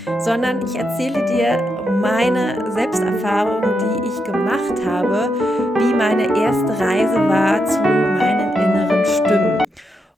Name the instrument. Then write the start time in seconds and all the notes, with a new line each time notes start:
grand piano
0.07 E3 C5
0.26 E4
0.43 G3 B4
0.62 B3
0.79 E3 E5
0.98 E4
1.14 G3 D5
1.34 B3
1.50 E3 C5
1.69 E4
1.87 G3 B4
2.04 B3 C5
2.22 F#3 B4
2.40 D#4
2.56 A3 A4
2.75 D#4 G#4
2.93 F#3 F#4
3.12 A3
3.28 D#4 G#4
3.46 A3 A4
3.63 G3 B4
3.81 E4
3.98 B3
4.16 E4
4.34 B3 G4
4.51 D4
4.69 B3 F#4
4.86 D4
5.03 B3 B4
5.21 B3
5.40 D4 A4
5.59 B3
5.75 B3 G4
5.93 D4
6.11 B3 F#4
6.29 D4 A4
6.45 C#3 G#4
6.64 E4
6.80 A#3 F#4
6.98 C#4 E4
7.16 C#3 D#4
7.34 E4
7.51 A#3 E4
7.68 C#4 E4
7.84 D3 F#4
8.04 D4
8.20 B3 F#5
8.39 D4
8.56 F#3 E5
8.74 D4
8.90 A3 D5
9.08 D4
9.25 F#3 E5
9.43 A3
9.60 D4 F#5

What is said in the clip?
sondern ich erzähle dir meine Selbsterfahrung, die ich gemacht habe, wie meine erste Reise war zu meinen inneren Stimmen.